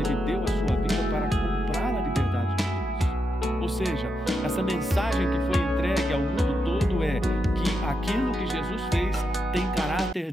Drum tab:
HH |x-x-x-x-x-x-x-x-|x-x-x-x-x-x-x-x-|x-x-x-x-x-x-x-x-|
SD |----o-------o---|----o-------o---|----o------r-ooo|
BD |---o--o---o---o-|-------o--o---o-|o--o------o-----|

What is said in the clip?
ele deu a sua vida para comprar a liberdade de todos. Ou seja, essa mensagem que foi entregue ao mundo todo é que aquilo que Jesus fez tem caráter